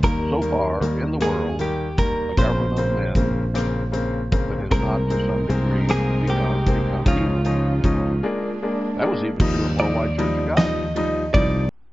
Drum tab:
CC |------|------|------|------|
RD |------|------|------|------|
HH |xxxxxx|xxxxxx|xxxxxx|xxx---|
SD |---r--|---r--|---r--|------|
BD |o----o|o-o--o|o----o|o-o---|

CC |x-----|
RD |-xxxxx|
HH |------|
SD |---o--|
BD |o----o|